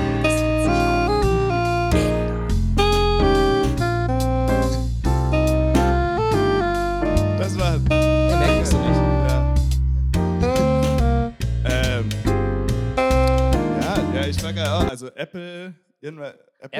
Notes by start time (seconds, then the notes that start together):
Already playing: A#1 D#3 G#3 C#4 G4
0.24 D#4
0.37 closed hi-hat
0.64 D#3 G#3 C#4 F4 G4
0.80 open hi-hat
1.08 G#4
1.22 A#1 G4, open hi-hat
1.50 F4
1.65 open hi-hat
1.91 F3 A#3 D#4 G#4, kick, ride
2.49 F1, open hi-hat
2.77 G#4, snare
2.92 snare, closed hi-hat
3.19 D#3 G#3 C#4 G4, kick
3.35 open hi-hat
3.48 A#1
3.62 B1, snare
3.77 A#1 F4, open hi-hat
4.08 C4
4.20 closed hi-hat
4.47 G#3 C#4 G4 C5, open hi-hat
4.62 open hi-hat
5.04 C2 G3 C4 F4 A4, open hi-hat
5.33 D#4
5.47 closed hi-hat
5.74 G3 C4 F4 A4, snare, ride
6.03 D2
6.17 A#1 A4
6.31 G1 D#3 A3 D4 F4 G4, open hi-hat
6.61 F4
6.74 open hi-hat
7.01 D#3 A3 F4 D5
7.05 D#4
7.16 G2, closed hi-hat
7.43 open hi-hat
7.59 C2, open hi-hat
7.86 kick
7.91 D#4
8.02 closed hi-hat
8.29 F4, open hi-hat
8.44 F#3 B3 E4 G#4, open hi-hat
8.48 D#4
8.57 D2
8.71 A#1 D#3 F3 A#3 D4 G4, kick, ride
8.85 C2 F3 A#3 D#4 G4
9.29 closed hi-hat
9.56 kick, open hi-hat
9.71 closed hi-hat
10.13 F2 F3 A#3 D#4 G4, ride
10.41 C4, kick
10.55 D2, hi-hat pedal, ride
10.83 snare, ride
10.98 C2 A#3, ride
11.26 muted upright bass stroke
11.40 A#1, ride
11.69 snare
11.83 G#1, hi-hat pedal, ride
12.11 ride
12.25 G1 C4 F4 G4 G#4, hi-hat pedal
12.68 A#1, ride
12.95 C4, muted upright bass stroke
13.10 C2, hi-hat pedal, ride
13.38 ride
13.52 D#2 D#3 G#3 A#3 D4 F4, ride
13.80 snare
13.95 F2 D#3 G#3 D4 F4, ride
14.23 ride
14.37 G2, hi-hat pedal, ride
14.65 ride
14.79 D#2 G3 C4 F4 G#4, hi-hat pedal